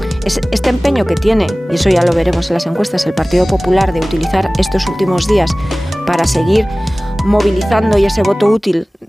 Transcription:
Already playing: tine electric piano E3 G3 B3 G4 B4
0.01 808-style bass B1, grand piano A4
0.11 808-style bass E1, kick, closed hi-hat
0.22 grand piano A4, closed hi-hat
0.43 808-style bass B1, grand piano B4, kick, closed hi-hat
0.64 snare, clap
0.85 808-style bass E2, tine electric piano E3 G3 B3 G4 B4, grand piano G4, closed hi-hat
0.96 cross-stick
1.06 grand piano A4
1.17 808-style bass E1, kick, closed hi-hat
1.27 grand piano A4
1.38 808-style bass G2
1.48 tine electric piano D3 B3 C#4 F#4 B4, grand piano B4, closed hi-hat
1.69 grand piano C#5
1.80 808-style bass B2, kick, closed hi-hat
1.91 grand piano B4, closed hi-hat
1.96 closed hi-hat
2.01 closed hi-hat
2.07 closed hi-hat
2.12 808-style bass B1, grand piano C#5, kick, snare, closed hi-hat
2.33 kick, snare
2.54 grand piano D5
2.75 grand piano B4
2.96 grand piano C#5
3.17 808-style bass F#1, tine electric piano E3 A3 C#4 F#4 C#5, analog synth pad F#3 E4 A4, synth pluck C#5, grand piano E5, kick, closed hi-hat, crash, impact
3.39 808-style bass F#2, grand piano F#5
3.49 808-style bass F#1, kick, closed hi-hat
3.60 grand piano F#5, closed hi-hat
3.81 808-style bass F#1, grand piano A5, kick, closed hi-hat
4.02 synth pluck E5, snare, clap
4.23 synth pluck F#5, grand piano G5, closed hi-hat
4.34 808-style bass A2, cross-stick
4.44 808-style bass F#1, grand piano A5
4.55 808-style bass F#1, kick, closed hi-hat
4.65 synth pluck G5, grand piano A5
4.86 tine electric piano D3 B3 C#4 F#4 C#5, analog synth pad D3 C#4 B4, synth pluck F#5, grand piano B5, closed hi-hat
5.08 grand piano C#6
5.18 808-style bass B1, kick, closed hi-hat
5.29 grand piano B5, closed hi-hat
5.50 808-style bass B1, grand piano C#6, kick, closed hi-hat
5.71 synth pluck C#5, snare, clap
5.82 808-style bass F#2
5.92 synth pluck D5, grand piano D6, closed hi-hat
6.13 grand piano B5, closed hi-hat
6.19 closed hi-hat
6.24 808-style bass B2, kick, closed hi-hat
6.29 closed hi-hat
6.34 tine electric piano D3 B3 C#4 F#4 C#5, grand piano A5, closed hi-hat
6.45 808-style bass D2
6.55 808-style bass E1, tine electric piano E3 G3 B3 G4 B4, analog synth pad G3 E4 B4, synth pluck B4, grand piano G5, kick, closed hi-hat
6.77 808-style bass B1, grand piano A5
6.87 808-style bass E1, kick, closed hi-hat
6.98 grand piano A5, closed hi-hat
7.19 808-style bass B1, grand piano B5, kick, closed hi-hat
7.40 synth pluck D5, snare, clap
7.61 808-style bass E2, tine electric piano E3 G3 B3 G4 B4, synth pluck E5, grand piano G5, closed hi-hat
7.72 cross-stick
7.82 grand piano A5
7.93 808-style bass E1, kick, closed hi-hat
8.03 synth pluck G5, grand piano A5
8.14 808-style bass G2
8.24 tine electric piano D3 B3 C#4 F#4 B4, analog synth pad D3 C#4, synth pluck F#5, grand piano B5, closed hi-hat
8.46 grand piano C#6

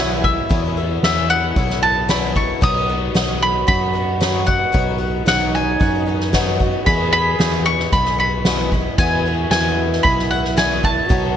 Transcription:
Already playing: fingered electric bass B1, twelve-string acoustic guitar E2 B2 F#3 G#3 E4, french horn E4, mandolin G#5
0.00 twelve-string acoustic guitar B3
0.23 twelve-string acoustic guitar F#3 G#3 B3 E4, mandolin E5, kick, ride
0.49 twelve-string acoustic guitar E2 B2 F#3 G#3 B3 E4, fingered electric bass E2, kick, ride
0.77 twelve-string acoustic guitar F#3 G#3 B3 E4, ride
1.03 fingered electric bass E2, twelve-string acoustic guitar E2 B2 F#3 G#3 B3 E4, mandolin E5, snare, ride
1.30 mandolin F#5, ride
1.56 fingered electric bass B1, twelve-string acoustic guitar F#3 G#3 B3 E4, kick, ride
1.70 snare
1.82 twelve-string acoustic guitar F#3 G#3 B3 E4, mandolin A5, ride
2.09 twelve-string acoustic guitar E2 B2 F#3 G#3 B3 E4, mandolin B5, snare, ride
2.35 twelve-string acoustic guitar F#3 G#3 B3 E4, mandolin C#6, kick, ride
2.61 fingered electric bass B1, twelve-string acoustic guitar B2 F#3 B3 D#4 F#4, french horn F#4, mandolin D#6, kick, ride
2.88 twelve-string acoustic guitar B3 D#4 F#4, ride
3.14 fingered electric bass B1, twelve-string acoustic guitar B2 F#3 B3 D#4 F#4, snare, ride
3.42 mandolin B5, ride
3.67 fingered electric bass F#2, twelve-string acoustic guitar F#3 B3 D#4 F#4, mandolin B5, kick, ride
3.93 twelve-string acoustic guitar B3 D#4 F#4, ride
4.20 twelve-string acoustic guitar B2 F#3 B3 D#4 F#4, snare, ride
4.46 twelve-string acoustic guitar B3 D#4 F#4, mandolin F#5, kick, ride
4.72 fingered electric bass B1, twelve-string acoustic guitar B2 F#3 B3 D#4 F#4, kick, ride
4.98 twelve-string acoustic guitar B3 D#4 F#4, ride
5.26 fingered electric bass B1, twelve-string acoustic guitar B2 F#3 B3 D#4 F#4, french horn D#4, mandolin F#5, snare, ride
5.54 mandolin G#5, ride
5.79 fingered electric bass F#2, twelve-string acoustic guitar F#3 B3 D#4 F#4, kick, ride
6.06 twelve-string acoustic guitar B3 D#4 F#4, ride
6.20 snare
6.33 twelve-string acoustic guitar B2 F#3 B3 D#4 F#4, french horn F#4, kick, snare, ride
6.59 twelve-string acoustic guitar B3 D#4 F#4, french horn F#4, kick, ride
6.85 twelve-string acoustic guitar E2 B2 E3 G#3 B3 F#4, fingered electric bass E2, french horn G#4, mandolin B5, kick, ride
7.13 twelve-string acoustic guitar E3 G#3 B3 F#4, mandolin B5, ride
7.39 twelve-string acoustic guitar E2 B2 E3 G#3 B3 F#4, fingered electric bass E2, snare, ride
7.66 mandolin C#6, ride
7.80 snare
7.92 fingered electric bass B1, twelve-string acoustic guitar E3 G#3 B3 F#4, mandolin B5, kick, ride
8.05 snare
8.18 twelve-string acoustic guitar E3 G#3 B3 F#4, mandolin B5, ride
8.45 twelve-string acoustic guitar E2 B2 E3 G#3 B3 F#4, french horn E4, snare, ride
8.72 twelve-string acoustic guitar E3 G#3 B3 F#4, kick, ride
8.98 fingered electric bass E2, twelve-string acoustic guitar E2 B2 E3 G#3 B3 F#4, mandolin G#5, kick, ride
9.25 twelve-string acoustic guitar E3 G#3 B3 F#4, ride
9.51 fingered electric bass E2, twelve-string acoustic guitar E2 B2 E3 G#3 B3, mandolin G#5, snare, ride
9.55 twelve-string acoustic guitar F#4
9.79 ride
9.93 snare
10.03 fingered electric bass B1, twelve-string acoustic guitar E3 G#3 B3 F#4, mandolin B5, kick, ride
10.19 snare
10.31 twelve-string acoustic guitar E3 G#3 B3 F#4, mandolin F#5, ride
10.45 snare
10.57 twelve-string acoustic guitar E2 B2 E3 G#3 B3 F#4, mandolin G#5, snare, ride
10.83 twelve-string acoustic guitar E3 G#3 B3 F#4, mandolin A5, kick, ride
11.08 fingered electric bass B1, twelve-string acoustic guitar B2 F#3 B3 D#4 F#4, french horn F#4, kick, ride

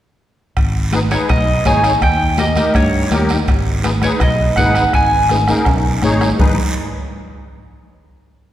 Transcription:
0.57 fingered electric bass G#1, bombo low, bombo rim, high timbale, long guiro
0.92 accordion D#4 G#4 B4, bombo rim, high conga, high timbale, short guiro
1.11 accordion D#4 G#4 B4, clean electric guitar C#5, bombo rim, high conga, high timbale, short guiro
1.29 fingered electric bass B1, clean electric guitar D#5, bombo low, bombo rim, high timbale, long guiro
1.65 fingered electric bass G#1, accordion D#4 G#4 C#5, clean electric guitar G#5, bombo low, bombo rim, high conga, high timbale, low timbale, short guiro
1.84 bombo rim, high timbale, short guiro
2.01 fingered electric bass D#2, clean electric guitar G5, bombo low, bombo rim, high timbale, long guiro
2.38 accordion D#4 G4 A#4, clean electric guitar D#5, bombo rim, high conga, high timbale, short guiro
2.56 accordion D#4 G4 A#4, bombo rim, high conga, high timbale, short guiro
2.74 fingered electric bass G2, clean electric guitar C#5, bombo low, bombo rim, high timbale, long guiro
3.11 fingered electric bass D#2, accordion D#4 G4 A#4, bombo rim, high conga, high timbale, low timbale, short guiro
3.29 bombo rim, high timbale, short guiro
3.48 fingered electric bass G#1, bombo low, bombo rim, high timbale, long guiro
3.83 accordion D#4 G#4 B4, bombo rim, high conga, high timbale, short guiro
4.02 accordion D#4 G#4 B4, clean electric guitar C#5, bombo rim, high conga, high timbale, short guiro
4.20 fingered electric bass B1, clean electric guitar D#5, bombo low, bombo rim, high timbale, long guiro
4.56 fingered electric bass G#1, accordion D#4 G#4 B4, clean electric guitar F#5, bombo low, bombo rim, high conga, high timbale, low timbale, short guiro
4.75 bombo rim, high timbale, short guiro
4.93 fingered electric bass G#1, clean electric guitar G#5, bombo low, bombo rim, high timbale, long guiro
5.29 accordion D#4 G#4 B4, bombo rim, high conga, high timbale, short guiro
5.48 accordion D#4 G#4 A#4, bombo rim, high conga, high timbale, short guiro
5.65 fingered electric bass B1, bombo low, bombo rim, high timbale, long guiro
6.02 fingered electric bass G#1, accordion D#4 G#4 C#5, bombo rim, high conga, short guiro
6.21 bombo rim, low timbale, short guiro
6.38 fingered electric bass G#1, accordion D#4 G#4 B4, bombo low, low conga, low timbale, long guiro

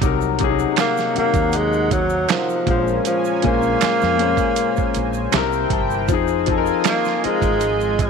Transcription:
0.01 fretless electric bass C2, grand piano C3 F#3 D#4, analog synth pad D#4 A#4 C5 F#5, kick, closed hi-hat, shaker
0.06 grand piano A#4
0.21 shaker
0.39 grand piano C3 F#3, kick, closed hi-hat
0.43 grand piano C#4 G#4
0.49 grand piano D#4
0.59 shaker
0.76 tenor saxophone A#3, finger snap, snare, closed hi-hat, shaker
0.97 snare, shaker
1.15 grand piano C3 F#3 D#4, tenor saxophone A#3, muted fretless electric bass stroke, closed hi-hat
1.20 grand piano A#4
1.34 fretless electric bass D#2, kick, closed hi-hat, shaker
1.52 tenor saxophone G#3, closed hi-hat, shaker
1.73 shaker
1.91 tenor saxophone F#3, kick, closed hi-hat, shaker
2.10 shaker
2.29 tenor saxophone F3, finger snap, snare, closed hi-hat, shaker
2.49 shaker
2.66 fretless electric bass A#1, grand piano A#2 G#3 C4, tenor saxophone F3, analog synth pad C#4 G#5, kick, closed hi-hat
2.71 grand piano C5
2.76 grand piano C#4
2.88 shaker
3.05 tenor saxophone F3, closed hi-hat, shaker
3.25 shaker
3.42 fretless electric bass A#1, grand piano A#2 G#3 C#4, tenor saxophone A#3, kick, closed hi-hat
3.47 grand piano C5
3.62 shaker
3.81 finger snap, muted fretless electric bass stroke, snare, closed hi-hat, shaker
4.01 fretless electric bass F2, snare, shaker
4.18 grand piano A#2 G#3 C#4, closed hi-hat
4.22 grand piano C5
4.37 kick, closed hi-hat, shaker
4.56 closed hi-hat, shaker
4.76 kick, shaker
4.94 fretless electric bass A#1, closed hi-hat, shaker
5.13 shaker
5.32 fretless electric bass C2, grand piano C3 C4 E4 E5, analog synth pad E4 G5, finger snap, snare, closed hi-hat, shaker
5.37 grand piano A#4
5.52 shaker
5.70 fretless electric bass G1, grand piano A5, kick, closed hi-hat
5.90 shaker
6.06 fretless electric bass F1, grand piano F3 C4, analog synth pad F4 D#5 G#5, kick, closed hi-hat, shaker
6.12 grand piano D#4 G#4
6.28 shaker
6.46 grand piano F3 C4 D#4, kick, closed hi-hat
6.51 grand piano A4
6.58 grand piano A#4
6.66 shaker
6.84 finger snap, snare, closed hi-hat, shaker
6.88 tenor saxophone A#3
7.05 snare, shaker
7.22 tenor saxophone G#3, grand piano C4 D#4 F4, muted fretless electric bass stroke, closed hi-hat
7.27 grand piano A#4
7.42 fretless electric bass G#1, kick, closed hi-hat, shaker
7.60 closed hi-hat, shaker
7.81 shaker
7.99 tenor saxophone F#3, kick, closed hi-hat, shaker

